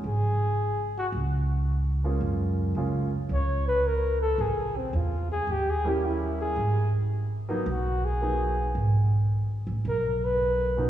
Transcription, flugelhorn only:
X:1
M:4/4
L:1/16
Q:"Swing" 1/4=110
K:F#
V:1 name="Flugelhorn"
G6 F2 z8 | z8 c2 B2 A2 =A2 | G2 =C2 E2 G2 (3=G2 ^G2 =G2 =E2 ^G2- | G2 z6 F2 G6 |
z8 A2 B4- B z |]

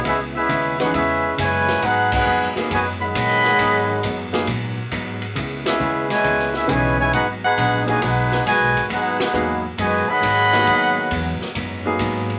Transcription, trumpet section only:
X:1
M:4/4
L:1/8
Q:"Swing" 1/4=136
K:G#m
V:1 name="Trumpet section"
[CGBe] [CGBe]2 [DGBf] [CGBe]2 [EBcg]2 | [DGBf] [DGBf]2 z [FBdg] [Gdfb]3- | [Gdfb]3 z4 z | z [CGBe]2 [EBcg]2 [CGBe] [EBcg] [EBcg] |
[DGBf] [DGBf]2 [FBdg] [DGBf]2 [FBdg]2 | [DGBf] [DGBf]2 z [FBdg] [Gdfb]3- | [Gdfb]3 z4 z |]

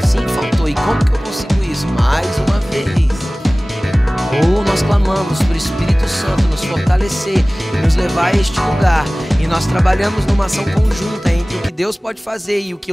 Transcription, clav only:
X:1
M:4/4
L:1/8
Q:"Swing 16ths" 1/4=123
K:F#m
V:1 name="Clav"
[D,A,B,F]3 [D,G,B,F]4- [D,G,B,F] | [E,A,B,g]8 | [D,A,B,F]3 [D,G,B,F]4- [D,G,B,F] | [E,A,B,g]8 |
[D,A,B,F]3 [D,G,B,F]4- [D,G,B,F] | [E,A,B,g]8 |]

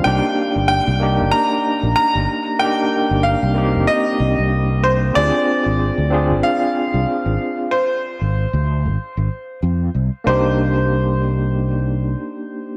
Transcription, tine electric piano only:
X:1
M:4/4
L:1/8
Q:"Swing 16ths" 1/4=94
K:Cm
V:1 name="Tine electric piano"
[B,DEG]3 [B,DEG]4- [B,DEG] | [B,DEG]3 [B,CEG]4- [B,CEG] | [CDFA]3 [CDFA]4- [CDFA] | z8 |
[B,DEG]8 |]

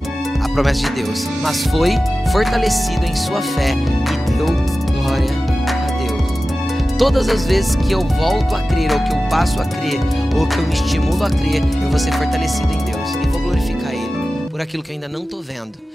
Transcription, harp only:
X:1
M:4/4
L:1/8
Q:1/4=149
K:F#m
V:1 name="Harp"
[Cc] [B,B]3 [A,A] [Cc] [Dd]2 | [Ff] [Ee]2 [Ff]2 [Ee] [Dd] z | [Cc] [B,B]3 [A,A] [Cc] [Dd]2 | [Cc] [Ee]2 [Ff]2 [Ee] [Dd] z |
[Cc] [B,B]3 [A,A] [Cc] [Dd]2 | [Ff] [Ee]2 [Ff]2 [Ee] [Dd] z | [Cc] [B,B]3 [A,A] [Cc] [Dd]2 | [Cc] [Ee]2 [Ff]2 [Ee] [Dd] z |
[Cc] [B,B]3 [A,A] [Cc] [Dd]2 |]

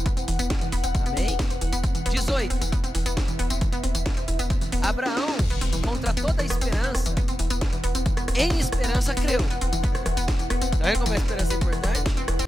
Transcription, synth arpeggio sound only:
X:1
M:4/4
L:1/16
Q:1/4=135
K:Clyd
V:1 name="Synth arpeggio sound"
B, C E, B, C E, B, C E, B, C E, B, C E, B, | C E, B, C E, B, C E, B, C E, B, C E, B, C | E, B, C E, B, C E, B, C E, B, C z4 | E, B, C E, B, C E, B, C E, B, C E, B, C E, |
B, C E, B, C E, B, C E, B, C E, B, C E, B, | C E, B, C E, B, C E, B, C E, B, C E, B, C | E, B, C E, B, C E, B, C E, E, D, E, C E, C |]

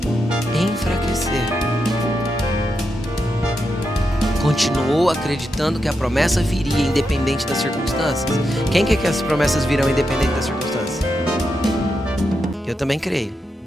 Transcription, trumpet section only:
X:1
M:4/4
L:1/8
Q:"Swing" 1/4=153
K:Bb
V:1 name="Trumpet section"
z [_ABdf] z6 | z3 [_ABdf]3 z2 | z [_ABdf] z3 [ABdf] z2 | [Acef] z [Aceg] z4 z |
z2 [GBdf] z3 [GBdg] z | [GBc=e] z6 z | [FAce]3 [_GAcd]3 z2 | z [FAce] z3 [GBcd] z2 |]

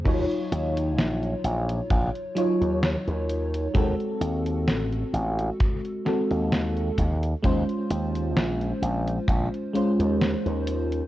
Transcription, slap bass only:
X:1
M:4/4
L:1/16
Q:"Swing 16ths" 1/4=65
K:Ebdor
V:1 name="Slap bass" clef=bass
E,, z E,,2 B,,, z B,,, z B,,, z2 E,, z E,,3 | E,, z E,,2 =A,,, z A,,, z4 E,,3 E,, z | E,, z E,,2 B,,, z B,,, z B,,, z2 E,, z E,,3 |]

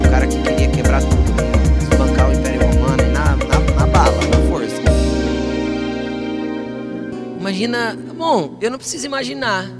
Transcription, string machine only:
X:1
M:4/4
L:1/8
Q:"Swing 16ths" 1/4=112
K:Cm
V:1 name="String machine"
[E,Bgc']8- | [E,Bgc']8 | [EBcg]8- | [EBcg]8 |]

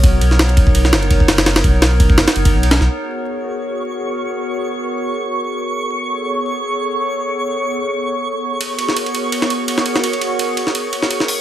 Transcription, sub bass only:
X:1
M:4/4
L:1/16
Q:"Swing 16ths" 1/4=168
K:G#m
V:1 name="Sub bass" clef=bass
B,,,2 B,,,8 F,,,6- | F,,,2 B,,,6 F,,, z F,,,2 B,,,3 B,,, | z16 | z16 |
z16 | z16 | z16 | z16 |]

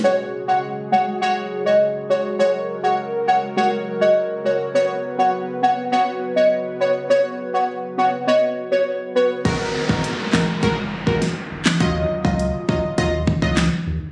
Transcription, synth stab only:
X:1
M:4/4
L:1/16
Q:1/4=102
K:F#
V:1 name="Synth stab"
[G,Fc]3 [G,Fc] z2 [G,Fc] z [G,Fc]3 [G,Fc]3 [G,Fc]2 | [G,Fc]3 [G,Fc] z2 [G,Fc] z [G,Fc]3 [G,Fc]3 [G,Fc]2 | [B,Fc]3 [B,Fc] z2 [B,Fc] z [B,Fc]3 [B,Fc]3 [B,Fc]2 | [B,Fc]3 [B,Fc] z2 [B,Fc] z [B,Fc]3 [B,Fc]3 [B,Fc]2 |
[G,FA]3 [G,FA]3 [G,FA]2 [G,FA] z2 [G,FA] z4 | [F,Ed]3 [F,Ed]3 [F,Ed]2 [F,Ed] z2 [F,Ed] z4 |]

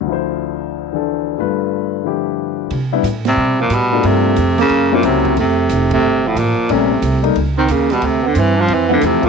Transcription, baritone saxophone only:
X:1
M:4/4
L:1/8
Q:"Swing" 1/4=181
K:C
V:1 name="Baritone saxophone" clef=bass
z8 | z8 | z3 C,2 _B,, =B,,2 | C,3 _D,2 ^A,, ^B,,2 |
C,3 C,2 A,, _B,,2 | C,3 z2 _E, _D, B,, | C, D, E, F, E, D, C, z |]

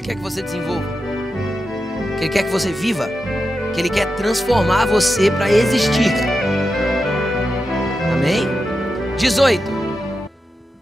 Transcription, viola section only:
X:1
M:2/4
L:1/8
Q:1/4=94
K:G
V:1 name="Viola section"
z B,2 B, | A, A,2 A, | z A,2 A, | G, G,2 G, |
A,4 | G,4 | G,2 F,2 | G,3 z |]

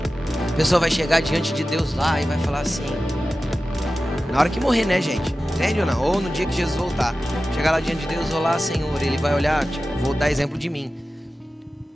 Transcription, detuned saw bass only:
X:1
M:4/4
L:1/16
Q:1/4=138
K:Em
V:1 name="Detuned saw bass" clef=bass
E,,,2 B,,,4 =F,,, z4 E,,, z4 | z12 z3 E,,,- | E,,,2 B,,,4 =F,,, z8 E,,, | z12 z3 E,,,- |
E,,,2 B,,,4 =F,,, z4 E,,, z4 | z12 z3 E,,, |]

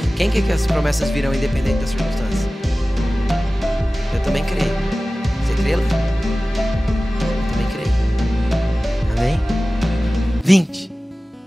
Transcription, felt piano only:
X:1
M:4/4
L:1/16
Q:"Swing 16ths" 1/4=92
K:Aphr
V:1 name="Felt piano"
z4 e2 d4 c2 e3 z | z4 f2 e4 d2 d3 z | z4 e4 e4 c3 z | z4 e2 d2 f4 z4 |]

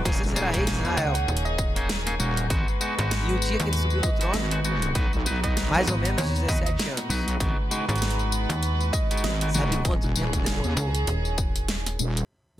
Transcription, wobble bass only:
X:1
M:4/4
L:1/16
Q:"Swing 16ths" 1/4=98
K:G#m
V:1 name="Wobble bass" clef=bass
D,,, D,,,4 D,, z8 D,,,2 | G,,, z8 z3 G,,,4 | B,,, B,,,4 B,,, z8 B,,,2 | G,,, z8 z3 G,,,4 |
D,,, D,,,4 D,, z8 D,,,2 |]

